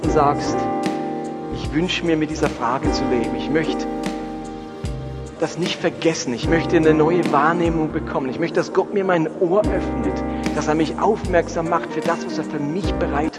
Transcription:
Already playing: ambient pad D#3 A#4 D5
0.02 upright bass C2, upright piano D#3 A#3 C4 D4, kick, closed hi-hat
0.08 upright piano G4
0.42 upright piano D#3 A#3 C4, shaker
0.46 upright bass A#1, upright piano D4 F4
0.54 upright piano G4
0.83 finger snap, closed hi-hat
0.86 finger snap, snare
1.25 shaker
1.51 upright bass A#1
1.64 kick, closed hi-hat
2.06 shaker
2.30 upright bass C2
2.43 finger snap, closed hi-hat
2.46 finger snap, snare
2.70 snare
2.82 upright bass F1, upright piano D#3 A#3 C4, ambient pad G4, kick, shaker
2.86 upright piano D4 G4
3.24 closed hi-hat
3.62 upright piano D#3 A#3 C4, shaker
3.66 upright piano D4 G4
4.03 finger snap, closed hi-hat
4.06 finger snap, snare
4.45 shaker
4.84 upright bass C2, kick, closed hi-hat
5.26 shaker
5.63 finger snap, closed hi-hat
5.66 finger snap, snare
6.03 shaker
6.42 upright bass C2, upright piano D#3 A#3 C4, kick, closed hi-hat
6.47 upright piano D4 G4
6.82 upright bass D2, upright piano D3 A#3 C4 D4, closed hi-hat, shaker
6.88 upright piano D#3 F4
7.23 finger snap, closed hi-hat
7.26 finger snap, snare
7.64 kick, shaker
7.90 upright bass C2
9.62 upright bass C2, upright piano D#3 A#3 C4, ambient pad D#3 D5 A#5, kick, closed hi-hat
9.66 upright piano D4 G4
10.01 upright piano D#3 A#3 C4, shaker
10.05 upright piano D4 G4
10.44 finger snap, closed hi-hat
10.46 finger snap, snare
10.85 shaker
11.24 upright bass G1, kick, closed hi-hat
11.65 clean electric guitar F4 D5, shaker
11.90 clean electric guitar D4 A#4
12.02 clean electric guitar G4, finger snap, snare, closed hi-hat
12.06 clean electric guitar A#3
12.29 clean electric guitar G3 D#4
12.43 shaker
12.82 upright bass C2, upright piano D#3 A#3 C4, ambient pad C6, kick, closed hi-hat
12.86 upright piano G4 D5
13.23 upright piano D#3 A#3 C4, shaker

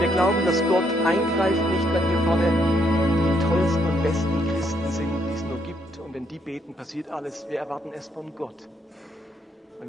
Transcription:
Already playing: sub bass E2, string section G3 B3 E4 B4, synth texture B5
0.73 sub bass E2, synth drone E3, string section A3
1.38 string section C#4
2.66 string section C#5

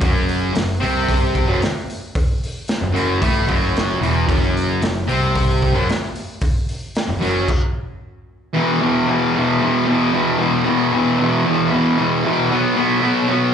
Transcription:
0.00 picked electric bass F#1, distorted electric guitar F#2 F#3, kick, open hi-hat
0.29 open hi-hat
0.54 picked electric bass F#1, distorted electric guitar F#2, snare, open hi-hat
0.80 picked electric bass C2, distorted electric guitar C3 C4, open hi-hat
1.09 kick, open hi-hat
1.35 kick, open hi-hat
1.46 picked electric bass F#1, distorted electric guitar F#2 F#3
1.62 snare, open hi-hat
1.90 open hi-hat
2.15 kick, open hi-hat
2.43 open hi-hat
2.68 snare, open hi-hat
2.81 picked electric bass F#1, distorted electric guitar F#2
2.92 picked electric bass F#1, distorted electric guitar F#2 F#3, open hi-hat
3.20 picked electric bass A1, distorted electric guitar A2 A3, kick, open hi-hat
3.46 picked electric bass F#1, distorted electric guitar F#2 F#3, kick, open hi-hat
3.76 snare, open hi-hat
4.00 picked electric bass E1, distorted electric guitar E2 E3, open hi-hat
4.27 picked electric bass F#1, distorted electric guitar F#2 F#3, kick, open hi-hat
4.57 open hi-hat
4.81 picked electric bass F#1, distorted electric guitar F#2, snare, open hi-hat
5.07 picked electric bass C2, distorted electric guitar C3 C4, open hi-hat
5.36 kick, open hi-hat
5.62 kick, open hi-hat
5.73 picked electric bass F#1, distorted electric guitar F#2 F#3
5.89 snare, open hi-hat
6.15 open hi-hat
6.41 kick, open hi-hat
6.69 open hi-hat
6.95 snare, open hi-hat
7.08 picked electric bass F#1, distorted electric guitar F#2
7.19 picked electric bass F#1, distorted electric guitar F#2 F#3, open hi-hat
7.48 kick, crash
8.54 distorted electric guitar E2 B2 E3
8.80 distorted electric guitar E2 B2 E3
9.07 distorted electric guitar E2 B2 E3
9.35 distorted electric guitar E2 B2 E3
9.61 distorted electric guitar E2 B2 E3
9.86 distorted electric guitar E2 B2 E3
10.12 distorted electric guitar E2 B2 E3
10.38 distorted electric guitar E2 B2 E3
10.65 distorted electric guitar E2 B2 E3
10.92 distorted electric guitar E2 B2 E3
11.20 distorted electric guitar E2 B2 E3
11.45 distorted electric guitar E2 B2 E3
11.71 distorted electric guitar E2 B2 E3
11.98 distorted electric guitar E2 B2 E3
12.25 distorted electric guitar E2 B2 E3
12.51 distorted electric guitar B2 F#3 B3
12.76 distorted electric guitar B2 F#3 B3
13.01 distorted electric guitar B2 F#3 B3
13.29 distorted electric guitar B2 F#3 B3

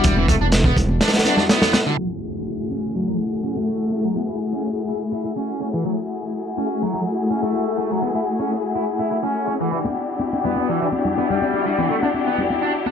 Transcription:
0.04 detuned saw bass E1, distorted electric guitar G3, kick, closed hi-hat
0.17 distorted electric guitar E3, high conga
0.28 distorted electric guitar A3, kick, closed hi-hat
0.41 detuned saw bass E1, distorted electric guitar D4
0.52 snare, closed hi-hat, high conga
0.64 distorted electric guitar B3, kick
0.77 detuned saw bass E1, kick, closed hi-hat, low conga
0.89 high conga
1.01 distorted electric guitar D4, snare, closed hi-hat
1.08 snare, closed hi-hat
1.14 string section G3 D4 E4 F#4, snare, closed hi-hat
1.19 snare, closed hi-hat
1.25 string section G3 D4 E4 F#4, distorted electric guitar D4, snare, closed hi-hat, high conga
1.37 distorted electric guitar D4, snare, low conga
1.49 distorted electric guitar B3, snare, closed hi-hat
1.62 snare, closed hi-hat, low conga
1.73 distorted electric guitar B3, snare, closed hi-hat, high conga
1.86 distorted electric guitar D3, string section G3 D4 E4 F#4
1.98 distorted electric guitar F#3, string section A3 E4 F#4 G#4, downlifter
2.71 distorted electric guitar C#4
2.95 distorted electric guitar F#3
3.08 distorted electric guitar F#3
3.43 distorted electric guitar C#4
3.56 distorted electric guitar A3
3.92 distorted electric guitar A3
4.04 distorted electric guitar F#3
4.16 distorted electric guitar B3
4.29 distorted electric guitar E4
4.53 distorted electric guitar C#4
4.89 distorted electric guitar E4
5.13 distorted electric guitar E4
5.25 distorted electric guitar E4
5.37 distorted electric guitar C#4
5.61 distorted electric guitar C#4
5.74 distorted electric guitar E3
5.85 distorted electric guitar F#3, string section A3 E4 F#4 G#4
6.58 distorted electric guitar C#4
6.82 distorted electric guitar F#3
6.95 distorted electric guitar F#3
7.31 distorted electric guitar C#4
7.43 distorted electric guitar A3
7.79 distorted electric guitar A3
7.91 distorted electric guitar F#3
8.03 distorted electric guitar B3
8.15 distorted electric guitar E4
8.39 distorted electric guitar C#4
8.75 distorted electric guitar E4
8.99 distorted electric guitar E4
9.12 distorted electric guitar E4
9.23 distorted electric guitar C#4
9.48 distorted electric guitar C#4
9.60 distorted electric guitar E3
9.72 distorted electric guitar E3, string section D4 E4 F#4 G4
9.85 muted conga, high conga
10.20 high conga
10.33 muted conga
10.45 distorted electric guitar B3, low conga
10.56 high conga
10.69 distorted electric guitar E3, muted conga
10.81 distorted electric guitar E3
10.92 high conga
11.05 low conga
11.17 distorted electric guitar B3, muted conga
11.30 distorted electric guitar G3, low conga
11.42 high conga
11.54 muted conga
11.66 distorted electric guitar G3
11.78 distorted electric guitar E3, high conga
11.90 distorted electric guitar A3
12.03 distorted electric guitar D4, muted conga
12.14 high conga
12.27 distorted electric guitar B3
12.38 muted conga, low conga
12.50 high conga
12.63 distorted electric guitar D4
12.86 distorted electric guitar D4, muted conga, high conga

